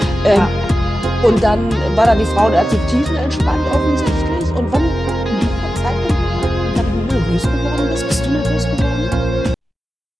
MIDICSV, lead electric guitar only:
0, 0, Header, 1, 2, 480
1, 0, Start_track
1, 0, Key_signature, -4, "minor"
1, 0, Tempo, 674309
1, 1456, Time_signature, 4, 2, 24, 8
1, 6792, End_track
2, 0, Start_track
2, 0, Title_t, "Lead electric guitar"
2, 0, Program_c, 0, 29
2, 0, Note_on_c, 0, 68, 78
2, 253, Note_off_c, 0, 68, 0
2, 256, Note_on_c, 0, 70, 83
2, 448, Note_off_c, 0, 70, 0
2, 457, Note_on_c, 0, 70, 55
2, 499, Note_off_c, 0, 70, 0
2, 502, Note_on_c, 0, 68, 68
2, 950, Note_off_c, 0, 68, 0
2, 1223, Note_on_c, 0, 70, 65
2, 1463, Note_on_c, 0, 72, 73
2, 1466, Note_off_c, 0, 70, 0
2, 1818, Note_off_c, 0, 72, 0
2, 1821, Note_on_c, 0, 73, 72
2, 2153, Note_off_c, 0, 73, 0
2, 2178, Note_on_c, 0, 75, 82
2, 2242, Note_off_c, 0, 75, 0
2, 2423, Note_on_c, 0, 72, 67
2, 2907, Note_off_c, 0, 72, 0
2, 2907, Note_on_c, 0, 70, 67
2, 3111, Note_off_c, 0, 70, 0
2, 3381, Note_on_c, 0, 70, 85
2, 3713, Note_off_c, 0, 70, 0
2, 3743, Note_on_c, 0, 68, 73
2, 4104, Note_off_c, 0, 68, 0
2, 4106, Note_on_c, 0, 70, 74
2, 4344, Note_off_c, 0, 70, 0
2, 4347, Note_on_c, 0, 68, 72
2, 4792, Note_off_c, 0, 68, 0
2, 5057, Note_on_c, 0, 70, 74
2, 5299, Note_off_c, 0, 70, 0
2, 5302, Note_on_c, 0, 72, 91
2, 5662, Note_off_c, 0, 72, 0
2, 5665, Note_on_c, 0, 73, 89
2, 6015, Note_off_c, 0, 73, 0
2, 6023, Note_on_c, 0, 73, 89
2, 6266, Note_off_c, 0, 73, 0
2, 6277, Note_on_c, 0, 72, 84
2, 6792, Note_off_c, 0, 72, 0
2, 6792, End_track
0, 0, End_of_file